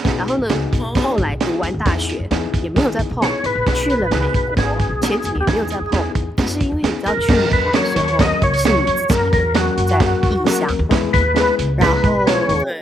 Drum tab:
CC |----------------|----------------|----------------|----------------|
HH |x-x-x-x-x-x-x-x-|x-x-x-x-x-x-x-x-|x-x-x-x-x-x-x-x-|x-x-x-x-x-x-x-x-|
SD |o---o---o---o---|o---o---o---o---|o---o---o-o-o---|o---o---o---o---|
BD |o-----o-o-o-----|o-----o-o-o-----|o-----o-o-o-----|o-----o-o-o-----|

CC |x---------------|----------------|----------------|
HH |--x-x-xxx-xxx-x-|x-x-x-xxx-x-x-x-|x-x-x-x-x-x-x-x-|
SD |o---o---o---o---|o---o---o-o-o---|o---o---o---o---|
BD |o-o-----o-o-----|o-o-----o-o-----|o-o-----o-o-----|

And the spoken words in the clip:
然后呢，后来读完大学也没有再碰，去了美国，前几年也没有再碰。可是因为你知道，去美国的时候是你自己一个人在异乡。然后